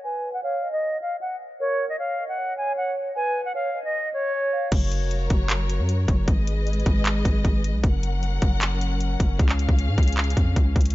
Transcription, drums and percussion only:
4.72 kick loud
4.72 closed hi-hat medium
4.72 crash loud
4.92 closed hi-hat medium
5.11 closed hi-hat medium
5.30 kick loud
5.30 closed hi-hat medium
5.50 clap loud
5.50 closed hi-hat medium
5.70 closed hi-hat medium
5.89 closed hi-hat medium
6.08 kick medium
6.08 closed hi-hat medium
6.28 kick loud
6.28 closed hi-hat medium
6.47 closed hi-hat medium
6.67 closed hi-hat medium
6.73 closed hi-hat soft
6.80 closed hi-hat soft
6.86 kick medium
6.86 closed hi-hat medium
7.06 clap loud
7.06 closed hi-hat medium
7.25 kick loud
7.25 closed hi-hat medium
7.45 kick loud
7.45 closed hi-hat medium
7.64 closed hi-hat medium
7.84 kick loud
7.84 closed hi-hat medium
8.03 closed hi-hat medium
8.23 closed hi-hat medium
8.42 kick loud
8.42 closed hi-hat medium
8.61 clap loud
8.61 closed hi-hat medium
8.81 closed hi-hat medium
9.01 closed hi-hat medium
9.20 kick loud
9.20 closed hi-hat loud
9.39 kick loud
9.39 closed hi-hat medium
9.49 clap medium
9.59 closed hi-hat medium
9.69 kick medium
9.79 closed hi-hat medium
9.98 kick medium
9.98 closed hi-hat soft
10.03 closed hi-hat medium
10.08 closed hi-hat medium
10.12 closed hi-hat medium
10.17 clap loud
10.17 closed hi-hat soft
10.24 closed hi-hat medium
10.30 closed hi-hat medium
10.37 kick loud
10.37 closed hi-hat medium
10.56 kick medium
10.56 closed hi-hat medium
10.76 kick medium
10.76 closed hi-hat medium
10.81 closed hi-hat medium
10.86 closed hi-hat medium
10.90 closed hi-hat loud

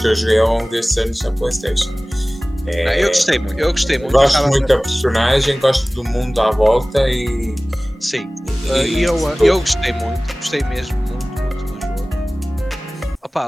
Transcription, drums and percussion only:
0.00 shaker medium
0.16 shaker medium
0.30 closed hi-hat medium
0.30 shaker soft
0.46 kick medium
0.46 shaker medium
0.60 cross-stick loud
0.60 shaker medium
0.76 shaker medium
0.90 kick medium
0.90 closed hi-hat medium
0.90 shaker soft
1.06 shaker medium
1.21 kick loud
1.21 shaker medium
1.37 shaker medium
1.51 closed hi-hat medium
1.51 shaker medium
1.67 kick medium
1.67 shaker medium
1.81 cross-stick loud
1.81 shaker medium
1.97 shaker medium
2.12 kick loud
2.12 closed hi-hat medium
2.12 shaker soft
2.28 shaker medium
2.42 kick medium
2.42 shaker medium
2.58 shaker medium
2.72 closed hi-hat medium
2.72 shaker soft
2.88 kick loud
2.88 cross-stick medium
2.88 shaker medium
3.02 cross-stick loud
3.02 shaker medium
3.19 shaker medium
3.32 cross-stick loud
3.32 closed hi-hat medium
3.32 shaker soft
3.49 shaker medium
3.63 kick loud
3.63 shaker medium
3.79 shaker medium
3.93 closed hi-hat medium
3.93 shaker medium
4.09 kick medium
4.09 shaker medium
4.24 cross-stick medium
4.24 shaker medium
4.40 shaker medium
4.54 kick loud
4.54 closed hi-hat medium
4.54 shaker soft
4.70 shaker medium
4.84 shaker medium
5.01 shaker medium
5.15 closed hi-hat medium
5.15 shaker soft
5.31 kick loud
5.31 shaker medium
5.45 cross-stick loud
5.45 clap loud
5.45 shaker medium
5.61 shaker medium
5.75 kick medium
5.75 closed hi-hat medium
5.75 shaker soft
5.91 shaker medium
6.05 kick loud
6.05 shaker medium
6.22 shaker medium
6.36 closed hi-hat medium
6.36 shaker medium
6.52 kick medium
6.52 shaker medium
6.66 cross-stick loud
6.66 shaker medium
6.82 shaker medium
6.96 kick medium
6.96 closed hi-hat medium
6.96 shaker soft
7.13 shaker medium
7.27 kick medium
7.27 shaker medium
7.43 shaker medium
7.57 closed hi-hat medium
7.57 shaker soft
7.73 kick medium
7.73 cross-stick medium
7.73 shaker medium
8.48 kick loud
8.48 crash loud
8.48 shaker medium
8.64 shaker medium
8.78 closed hi-hat medium
8.78 shaker medium
8.94 kick medium
8.94 shaker medium
9.09 cross-stick loud
9.09 shaker medium
9.25 shaker medium
9.39 closed hi-hat medium
9.39 shaker soft
9.55 shaker medium
9.69 kick medium
9.69 shaker medium
9.85 shaker medium
10.00 closed hi-hat medium
10.00 shaker soft
10.16 kick medium
10.16 shaker medium
10.30 cross-stick loud
10.30 clap loud
10.30 shaker medium
10.46 shaker medium
10.60 kick medium
10.60 closed hi-hat medium
10.60 shaker soft
10.76 shaker medium
10.90 kick loud
10.90 shaker medium
11.06 shaker medium
11.21 closed hi-hat medium
11.21 shaker medium
11.37 kick loud
11.37 shaker medium
11.51 cross-stick loud
11.51 shaker medium
11.67 shaker medium
11.81 closed hi-hat medium
11.81 shaker soft
11.97 shaker medium
12.12 kick medium
12.12 shaker medium
12.28 shaker medium
12.42 closed hi-hat medium
12.42 shaker soft
12.58 kick loud
12.58 shaker medium
12.72 cross-stick loud
12.72 clap loud
12.72 shaker medium
12.88 shaker medium
13.02 kick medium
13.02 cross-stick loud
13.02 closed hi-hat medium
13.02 shaker soft

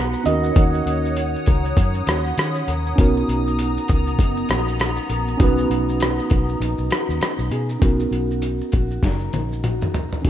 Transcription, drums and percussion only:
0.13 shaker medium
0.26 closed hi-hat medium
0.26 shaker medium
0.44 shaker medium
0.56 kick loud
0.56 closed hi-hat medium
0.56 shaker medium
0.74 shaker medium
0.87 closed hi-hat medium
0.87 shaker medium
1.06 shaker medium
1.17 closed hi-hat medium
1.17 shaker medium
1.36 shaker medium
1.46 kick medium
1.46 closed hi-hat medium
1.46 shaker medium
1.65 shaker medium
1.77 kick medium
1.77 closed hi-hat medium
1.77 shaker medium
1.94 shaker medium
2.07 cross-stick loud
2.07 closed hi-hat medium
2.07 shaker medium
2.26 shaker medium
2.38 cross-stick loud
2.38 closed hi-hat medium
2.38 shaker medium
2.55 shaker medium
2.68 closed hi-hat medium
2.68 shaker medium
2.86 shaker medium
2.98 kick loud
2.98 closed hi-hat medium
2.98 shaker medium
3.17 shaker medium
3.29 closed hi-hat medium
3.29 shaker medium
3.47 shaker medium
3.59 closed hi-hat medium
3.59 shaker medium
3.78 shaker medium
3.88 kick medium
3.88 closed hi-hat medium
3.88 shaker medium
4.07 shaker medium
4.19 kick medium
4.19 closed hi-hat medium
4.19 shaker medium
4.37 shaker medium
4.49 cross-stick loud
4.49 closed hi-hat medium
4.49 shaker medium
4.68 shaker medium
4.80 cross-stick loud
4.80 closed hi-hat medium
4.80 shaker medium
4.97 shaker medium
5.09 closed hi-hat medium
5.09 shaker medium
5.28 shaker medium
5.40 kick loud
5.40 closed hi-hat medium
5.40 shaker medium
5.58 shaker medium
5.71 closed hi-hat medium
5.71 shaker medium
5.89 shaker medium
6.00 cross-stick loud
6.00 closed hi-hat medium
6.00 shaker medium
6.19 shaker medium
6.30 kick medium
6.30 closed hi-hat medium
6.30 shaker medium
6.49 shaker soft
6.62 closed hi-hat medium
6.62 shaker medium
6.78 shaker medium
6.90 cross-stick loud
6.90 closed hi-hat medium
6.90 shaker medium
7.10 shaker medium
7.21 cross-stick loud
7.21 closed hi-hat medium
7.21 shaker medium
7.39 shaker medium
7.51 closed hi-hat medium
7.51 shaker medium
7.70 shaker medium
7.82 kick loud
7.82 closed hi-hat medium
7.82 shaker medium
8.00 shaker medium
8.13 closed hi-hat medium
8.13 shaker medium
8.31 shaker soft
8.42 closed hi-hat medium
8.42 shaker medium
8.61 shaker medium
8.72 kick medium
8.72 closed hi-hat medium
8.72 shaker medium
8.91 shaker soft
9.03 kick medium
9.03 snare medium
9.03 closed hi-hat medium
9.03 shaker medium
9.20 shaker medium
9.33 closed hi-hat medium
9.33 high tom medium
9.33 shaker medium
9.53 shaker soft
9.64 closed hi-hat medium
9.64 mid tom medium
9.64 shaker medium
9.82 mid tom medium
9.82 shaker soft
9.94 closed hi-hat soft
9.94 floor tom medium
9.94 shaker soft
10.12 floor tom medium
10.12 shaker medium
10.25 kick medium
10.25 closed hi-hat medium

